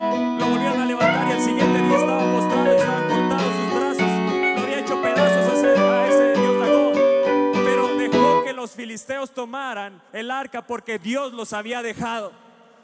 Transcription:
0.00 0.11 G#3 medium
0.00 0.11 B3 medium
0.00 0.12 E4 medium
0.00 0.96 E5 medium
0.11 0.40 B3 soft
0.11 0.40 E4 medium
0.11 0.41 B4 medium
0.40 0.70 E3 medium
0.40 0.70 G#3 medium
0.40 0.71 B3 medium
0.40 0.71 E4 medium
0.40 0.69 B4 medium
0.70 1.00 B3 medium
0.70 1.01 E4 medium
0.70 1.00 B4 medium
1.00 1.30 B2 medium
1.00 1.30 D#3 medium
1.00 1.31 F#3 medium
1.00 1.31 B3 medium
1.00 1.29 D#4 medium
1.00 1.29 B4 medium
1.00 1.67 F#5 loud
1.30 1.59 F#3 soft
1.30 1.60 B3 medium
1.30 1.60 D#4 medium
1.30 1.60 B4 medium
1.59 1.89 B2 medium
1.59 1.90 D#3 medium
1.59 1.90 F#3 medium
1.59 1.90 B3 medium
1.59 1.90 D#4 loud
1.59 1.88 B4 medium
1.67 1.93 E5 loud
1.90 2.18 F#3 soft
1.90 2.19 B3 medium
1.90 2.20 D#4 medium
1.90 2.19 B4 medium
1.90 2.65 D#5 medium
2.19 2.49 F#3 medium
2.19 2.49 B3 medium
2.19 2.49 D#4 medium
2.19 2.48 B4 medium
2.49 2.77 F#3 soft
2.49 2.78 B3 medium
2.49 2.79 D#4 medium
2.49 2.78 B4 medium
2.65 2.80 C#5 medium
2.78 3.08 B2 medium
2.78 3.08 D#3 medium
2.78 3.09 F#3 medium
2.78 3.09 B3 medium
2.78 3.08 D#4 medium
2.78 3.08 B4 medium
2.78 3.24 B4 medium
3.09 3.37 F#3 soft
3.09 3.39 B3 medium
3.09 3.39 D#4 medium
3.09 3.38 B4 medium
3.38 3.68 F#3 medium
3.38 3.68 A3 medium
3.38 3.69 C#4 medium
3.38 3.69 F#4 loud
3.38 3.67 G#4 loud
3.68 3.98 C#4 medium
3.68 3.99 F#4 medium
3.68 3.98 G#4 medium
3.98 4.28 F#3 medium
3.98 4.28 A3 medium
3.98 4.28 C#4 medium
3.98 4.27 F#4 medium
3.98 4.26 G#4 medium
3.98 4.42 F#5 loud
4.27 4.56 C#4 soft
4.27 4.57 F#4 medium
4.27 4.57 G#4 medium
4.43 5.03 F#5 loud
4.56 4.87 A3 medium
4.56 4.87 C#4 medium
4.56 4.87 F#4 medium
4.56 4.84 G#4 medium
4.86 5.16 C#4 soft
4.86 5.17 F#4 soft
4.86 5.16 G#4 medium
5.03 5.18 E5 medium
5.16 5.46 F#3 medium
5.16 5.46 A3 medium
5.16 5.47 C#4 medium
5.16 5.47 F#4 medium
5.16 5.45 G#4 medium
5.16 5.63 D5 loud
5.46 5.75 D4 soft
5.46 5.76 G4 medium
5.46 5.76 B4 medium
5.64 5.77 C#5 medium
5.75 6.05 G3 medium
5.75 6.06 B3 medium
5.75 6.06 D4 medium
5.75 6.05 G4 medium
5.75 6.04 B4 medium
5.75 6.08 D5 loud
6.05 6.34 D4 soft
6.05 6.35 G4 medium
6.05 6.35 B4 medium
6.05 6.37 C#5 medium
6.34 6.65 G3 medium
6.34 6.65 B3 medium
6.34 6.65 D4 medium
6.34 6.64 G4 medium
6.34 6.63 B4 medium
6.34 6.64 B4 medium
6.64 6.93 D4 soft
6.64 6.94 G4 medium
6.64 6.94 B4 medium
6.64 6.96 D5 medium
6.93 7.24 B3 medium
6.93 7.24 D4 medium
6.93 7.24 G4 medium
6.93 7.22 B4 medium
6.93 7.26 C#5 medium
7.23 7.54 D4 soft
7.23 7.54 G4 medium
7.23 7.53 B4 medium
7.23 7.54 B4 medium
7.53 7.83 G3 medium
7.53 7.84 B3 medium
7.53 7.84 D4 medium
7.53 7.83 G4 medium
7.53 7.96 B4 medium
7.53 7.82 B4 medium
7.83 8.13 D4 soft
7.83 8.13 G4 medium
7.83 8.13 B4 medium
8.12 8.36 E3 medium
8.12 8.37 B3 medium
8.12 8.37 E4 medium
8.12 8.37 G#4 medium
8.12 8.41 B4 medium
8.12 8.38 B4 loud

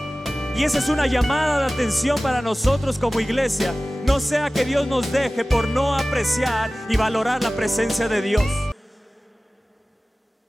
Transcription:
0.00 0.17 G1 medium
0.00 0.69 G2 medium
0.00 0.26 D5 medium
0.26 0.67 B1 medium
0.26 0.71 D3 medium
0.26 0.72 G3 medium
0.26 0.72 B3 medium
0.26 0.72 G4 medium
0.26 0.76 D5 medium
0.26 snare medium
0.26 ride medium
0.73 1.15 C2 medium
0.73 0.97 D3 medium
0.73 0.97 G3 medium
0.73 0.98 B3 medium
0.73 0.96 G4 medium
0.73 1.11 G5 loud
0.73 snare medium
0.73 ride medium
0.97 1.21 B3 soft
0.97 1.20 G4 medium
1.11 1.23 F#5 loud
1.21 2.36 D2 medium
1.21 2.12 D3 medium
1.21 1.72 F#5 loud
1.21 kick loud
1.21 ride medium
1.69 2.15 B2 medium
1.69 2.38 D5 medium
1.69 snare medium
1.69 ride medium
2.16 2.63 A2 medium
2.16 snare medium
2.16 ride medium
2.64 3.80 G1 medium
2.64 3.55 G2 medium
2.64 kick loud
2.64 ride medium
3.12 3.58 D3 medium
3.12 3.58 G3 medium
3.12 3.58 B3 medium
3.12 3.59 G4 medium
3.12 snare medium
3.12 ride medium
3.59 4.05 D3 medium
3.59 4.06 G3 medium
3.59 4.06 B3 medium
3.59 4.06 G4 medium
3.59 snare medium
3.59 ride medium
4.08 5.23 D2 medium
4.08 4.53 D3 medium
4.08 kick loud
4.08 ride medium
4.54 4.78 D3 medium
4.54 4.78 G3 medium
4.54 4.79 B3 medium
4.54 4.78 G4 medium
4.54 snare medium
4.54 ride medium
4.79 5.04 B3 soft
4.79 5.02 G4 medium
5.03 5.27 D3 medium
5.03 5.27 G3 medium
5.03 5.27 B3 medium
5.03 5.26 G4 medium
5.03 snare medium
5.03 ride medium
5.27 5.51 B3 soft
5.27 5.50 G4 medium
5.50 6.66 D2 medium
5.50 6.42 D3 medium
5.50 5.99 D5 medium
5.50 kick loud
5.50 ride medium
5.99 6.44 B2 medium
5.99 6.24 D5 medium
5.99 snare medium
5.99 ride medium
6.24 6.47 B4 medium
6.46 6.92 A2 medium
6.46 6.69 A4 medium
6.46 snare medium
6.46 ride medium
6.71 7.86 G4 medium
6.93 8.09 G1 medium
6.93 7.85 G2 medium
6.93 kick loud
6.93 ride medium
7.41 7.87 D3 medium
7.41 7.87 G3 medium
7.41 7.88 B3 medium
7.41 7.88 G4 medium
7.41 7.66 D5 medium
7.41 snare medium
7.41 ride medium
7.66 8.22 D4 medium
7.66 8.25 B4 medium
7.89 8.13 D3 medium
7.89 8.13 G3 medium
7.89 8.13 B3 medium
7.89 8.13 G4 medium
7.89 snare medium
7.89 ride medium
8.14 8.38 B3 soft
8.14 8.37 G4 medium
8.37 8.72 G1 medium
8.37 8.72 G2 medium
8.37 8.72 D5 medium
8.37 kick loud
8.37 ride medium

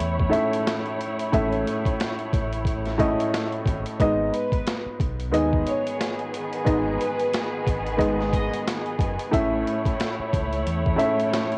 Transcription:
0.00 0.30 E2 loud
0.00 0.29 A2 loud
0.00 0.30 A3 medium
0.00 3.96 A3 medium
0.00 0.31 C#4 medium
0.00 0.31 E4 medium
0.00 3.96 E4 medium
0.00 3.96 C#5 medium
0.00 0.32 E5 loud
0.00 closed hi-hat medium
0.20 kick medium
0.29 0.94 A2 medium
0.29 0.95 A3 medium
0.29 0.95 C#4 medium
0.29 0.95 E4 medium
0.29 0.96 E5 loud
0.29 closed hi-hat medium
0.53 closed hi-hat medium
0.67 snare loud
0.67 closed hi-hat loud
0.86 closed hi-hat soft
1.01 closed hi-hat medium
1.19 closed hi-hat medium
1.32 1.63 A1 loud
1.32 2.18 A2 loud
1.32 2.19 A3 medium
1.32 2.19 C#4 medium
1.32 2.19 E4 medium
1.32 2.19 E5 loud
1.32 kick loud
1.32 closed hi-hat loud
1.52 closed hi-hat soft
1.67 closed hi-hat medium
1.85 kick loud
1.85 closed hi-hat medium
2.00 snare loud
2.00 closed hi-hat loud
2.19 closed hi-hat soft
2.33 3.15 A1 medium
2.33 kick loud
2.33 closed hi-hat medium
2.53 closed hi-hat soft
2.65 kick medium
2.65 closed hi-hat medium
2.86 snare soft
2.86 closed hi-hat soft
2.98 3.62 A2 medium
2.98 3.62 A3 medium
2.98 3.62 C#4 medium
2.98 3.63 E4 medium
2.98 3.63 D#5 loud
2.98 kick medium
2.98 closed hi-hat medium
3.20 closed hi-hat medium
3.34 snare loud
3.34 closed hi-hat loud
3.52 closed hi-hat soft
3.66 3.83 G#1 medium
3.66 kick loud
3.66 closed hi-hat medium
3.86 closed hi-hat medium
3.99 4.30 G#1 loud
3.99 4.85 G#2 medium
3.99 4.86 G#3 medium
3.99 4.86 B3 medium
3.99 4.86 D#4 medium
3.99 4.86 D#5 loud
3.99 kick loud
3.99 closed hi-hat loud
4.32 4.82 B4 medium
4.32 closed hi-hat medium
4.52 kick loud
4.52 closed hi-hat medium
4.67 snare loud
4.67 closed hi-hat loud
4.86 muted fingered electric bass stroke soft
5.00 5.33 B1 medium
5.00 kick loud
5.00 closed hi-hat medium
5.20 closed hi-hat soft
5.31 5.63 D#2 loud
5.31 6.18 G#2 medium
5.31 9.29 D#3 medium
5.31 6.18 G#3 medium
5.31 6.19 B3 medium
5.31 9.29 B3 medium
5.31 6.19 D#4 medium
5.31 9.29 G#4 loud
5.31 6.19 D#5 loud
5.31 closed hi-hat medium
5.53 kick medium
5.66 5.96 C#5 medium
5.66 closed hi-hat medium
5.87 closed hi-hat medium
6.01 snare loud
6.01 closed hi-hat loud
6.19 closed hi-hat soft
6.34 closed hi-hat medium
6.53 closed hi-hat medium
6.64 6.97 G#1 loud
6.64 7.51 G#2 medium
6.64 7.51 G#3 medium
6.64 7.52 B3 medium
6.64 7.52 D#4 medium
6.64 7.52 D#5 medium
6.64 kick loud
6.64 closed hi-hat loud
6.99 7.49 B4 medium
6.99 closed hi-hat medium
7.19 closed hi-hat medium
7.33 snare loud
7.33 closed hi-hat loud
7.67 8.48 G#1 medium
7.67 kick loud
7.67 closed hi-hat medium
7.86 closed hi-hat soft
7.97 8.84 G#2 medium
7.97 8.84 G#3 medium
7.97 8.85 B3 medium
7.97 8.85 D#4 medium
7.97 8.85 D#5 medium
7.97 kick medium
7.97 closed hi-hat medium
8.20 snare soft
8.33 8.51 D#5 medium
8.33 kick loud
8.33 closed hi-hat medium
8.54 closed hi-hat medium
8.68 snare loud
8.68 closed hi-hat loud
8.86 closed hi-hat soft
8.99 9.17 F#1 medium
8.99 kick loud
8.99 closed hi-hat medium
9.19 closed hi-hat medium
9.31 9.63 A1 loud
9.31 10.18 A2 loud
9.31 10.18 A3 medium
9.31 11.58 A3 medium
9.31 10.19 C#4 medium
9.31 11.58 E4 medium
9.31 10.19 E4 medium
9.31 11.58 C#5 medium
9.31 10.19 E5 loud
9.31 kick loud
9.31 closed hi-hat loud
9.67 closed hi-hat medium
9.85 kick loud
9.85 closed hi-hat medium
10.00 snare loud
10.00 closed hi-hat loud
10.19 muted fingered electric bass stroke soft
10.33 10.63 C#2 medium
10.33 kick loud
10.33 closed hi-hat medium
10.53 closed hi-hat soft
10.67 10.97 E2 loud
10.67 closed hi-hat medium
10.86 kick medium
10.96 11.58 A2 medium
10.96 11.58 A3 medium
10.96 11.58 C#4 medium
10.96 11.58 E4 medium
10.96 11.58 E5 loud
10.96 closed hi-hat medium
11.20 closed hi-hat medium
11.34 snare loud
11.34 closed hi-hat loud
11.52 closed hi-hat soft

